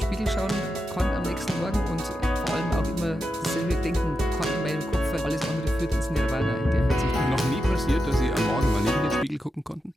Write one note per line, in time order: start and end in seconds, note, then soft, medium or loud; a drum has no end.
0.00 0.97 E2 medium
0.00 0.97 B2 medium
0.00 0.26 G#3 medium
0.00 0.02 F#4 medium
0.00 0.22 F#4 medium
0.00 1.02 B4 medium
0.00 0.03 E5 medium
0.00 0.22 E5 medium
0.00 1.02 F#5 medium
0.00 kick medium
0.00 closed hi-hat medium
0.14 closed hi-hat soft
0.26 0.46 G#3 loud
0.26 0.46 F#4 medium
0.26 0.47 E5 loud
0.26 kick medium
0.26 closed hi-hat medium
0.38 closed hi-hat soft
0.50 0.71 G#3 loud
0.50 0.71 F#4 medium
0.50 0.71 C#5 loud
0.50 snare medium
0.50 clap medium
0.63 closed hi-hat soft
0.74 0.95 G#3 medium
0.74 0.95 F#4 medium
0.74 0.96 E5 medium
0.74 closed hi-hat medium
0.87 closed hi-hat soft
1.00 2.68 B1 medium
1.00 2.68 F#2 medium
1.00 1.20 B3 medium
1.00 1.20 D#4 medium
1.00 1.21 C#5 loud
1.00 kick loud
1.00 closed hi-hat medium
1.24 1.44 B3 medium
1.24 1.45 D#4 medium
1.24 1.45 A4 medium
1.24 closed hi-hat medium
1.37 closed hi-hat soft
1.48 1.69 B3 medium
1.48 1.69 D#4 medium
1.48 1.70 C#5 medium
1.48 snare medium
1.48 clap medium
1.73 1.94 B3 medium
1.73 1.94 D#4 medium
1.73 1.95 G#4 medium
1.73 kick medium
1.73 closed hi-hat medium
1.86 closed hi-hat soft
1.98 2.18 B3 medium
1.98 2.19 D#4 medium
1.98 2.19 C#5 medium
1.98 closed hi-hat medium
2.11 closed hi-hat soft
2.22 2.43 B3 loud
2.22 2.43 D#4 medium
2.22 2.43 C#5 loud
2.22 kick medium
2.22 closed hi-hat medium
2.36 closed hi-hat medium
2.47 2.68 B3 loud
2.47 2.68 D#4 medium
2.47 2.68 G#4 loud
2.47 snare medium
2.47 clap medium
2.71 4.65 C#2 medium
2.71 4.65 G#2 medium
2.71 3.12 G#3 medium
2.71 3.12 E4 medium
2.71 3.13 C#5 medium
2.71 kick medium
2.71 closed hi-hat medium
2.84 closed hi-hat soft
2.97 closed hi-hat medium
3.21 3.41 G#3 medium
3.21 3.42 E4 medium
3.21 3.42 B4 medium
3.21 closed hi-hat medium
3.34 closed hi-hat soft
3.45 3.66 G#3 medium
3.45 3.66 E4 medium
3.45 3.66 C#5 medium
3.45 snare medium
3.45 clap medium
3.58 closed hi-hat soft
3.70 3.90 G#3 medium
3.70 3.91 E4 medium
3.70 3.91 F#4 medium
3.70 kick medium
3.70 closed hi-hat medium
3.83 closed hi-hat soft
3.94 4.15 G#3 medium
3.94 4.15 E4 medium
3.94 4.16 B4 medium
3.94 kick medium
3.94 closed hi-hat medium
4.19 4.40 G#3 loud
4.19 4.40 E4 medium
4.19 4.40 F#4 loud
4.19 kick medium
4.19 closed hi-hat medium
4.32 closed hi-hat soft
4.43 4.64 G#3 loud
4.43 4.64 E4 medium
4.43 4.65 C#5 loud
4.43 snare medium
4.43 clap medium
4.68 4.89 G#3 medium
4.68 4.89 E4 medium
4.68 4.89 C#5 medium
4.68 closed hi-hat medium
4.81 closed hi-hat soft
4.93 6.86 C#2 medium
4.93 6.86 C#3 medium
4.93 5.13 A3 loud
4.93 5.13 E4 medium
4.93 5.14 C#5 loud
4.93 kick loud
4.93 closed hi-hat medium
5.18 5.38 A3 medium
5.18 5.38 E4 medium
5.18 5.39 C#5 medium
5.18 closed hi-hat medium
5.30 closed hi-hat soft
5.42 5.62 A3 medium
5.42 5.63 E4 medium
5.42 5.63 C#5 medium
5.42 snare medium
5.42 clap medium
5.66 5.87 A3 medium
5.66 5.87 E4 medium
5.66 5.87 C#5 medium
5.66 kick medium
5.66 closed hi-hat medium
5.79 closed hi-hat soft
5.91 6.12 A3 medium
5.91 6.12 E4 medium
5.91 6.12 C#5 medium
5.91 kick medium
5.91 closed hi-hat medium
6.04 closed hi-hat soft
6.16 6.36 A3 loud
6.16 6.36 E4 medium
6.16 6.37 C#5 loud
6.16 kick medium
6.16 closed hi-hat medium
6.28 closed hi-hat soft
6.40 6.61 A3 medium
6.40 6.61 E4 medium
6.40 6.61 C#5 loud
6.40 high tom soft
6.65 6.85 A3 medium
6.65 6.85 E4 medium
6.65 6.86 C#5 medium
6.65 mid tom medium
6.77 floor tom medium
6.90 8.83 E2 medium
6.90 8.83 B2 medium
6.90 7.10 G#3 loud
6.90 7.10 E4 loud
6.90 7.10 F#4 loud
6.90 7.11 B4 loud
6.90 kick loud
6.90 crash medium
6.90 tambourine medium
7.14 7.34 G#3 loud
7.14 7.35 E4 medium
7.14 7.35 F#4 medium
7.14 7.35 G#4 loud
7.14 ride medium
7.14 tambourine medium
7.38 7.59 G#3 medium
7.38 7.59 E4 medium
7.38 7.59 F#4 medium
7.38 7.60 B4 medium
7.38 snare loud
7.38 clap medium
7.38 tambourine medium
7.63 7.84 G#3 medium
7.63 7.84 E4 medium
7.63 7.84 F#4 medium
7.63 7.84 B4 medium
7.63 kick medium
7.63 snare soft
7.63 ride medium
7.63 tambourine soft
7.75 ride soft
7.75 tambourine soft
7.88 8.09 G#3 medium
7.88 8.09 E4 medium
7.88 8.09 F#4 medium
7.88 8.09 B4 medium
7.88 kick medium
7.88 ride medium
7.88 tambourine medium
8.00 tambourine soft
8.12 8.33 G#3 medium
8.12 8.33 E4 medium
8.12 8.33 F#4 medium
8.12 8.34 G#4 medium
8.12 kick medium
8.12 ride medium
8.12 tambourine medium
8.37 8.57 G#3 loud
8.37 8.58 E4 loud
8.37 8.58 F#4 loud
8.37 8.58 B4 loud
8.37 snare loud
8.37 clap medium
8.37 ride medium
8.37 tambourine medium
8.50 ride soft
8.61 8.82 G#3 medium
8.61 8.82 E4 medium
8.61 8.83 F#4 medium
8.61 8.83 B4 medium
8.61 kick medium
8.61 open hi-hat medium
8.61 ride medium
8.61 tambourine medium
8.74 tambourine soft
8.86 9.23 B1 medium
8.86 9.23 F#2 medium
8.86 9.07 B3 loud
8.86 9.07 D#4 loud
8.86 9.07 F#4 loud
8.86 9.07 C#5 loud
8.86 hi-hat pedal medium
8.86 ride medium
8.86 tambourine medium
9.10 9.23 B3 loud
9.10 9.23 D#4 loud
9.10 9.23 F#4 loud
9.10 9.23 C#5 loud
9.10 ride medium
9.10 tambourine medium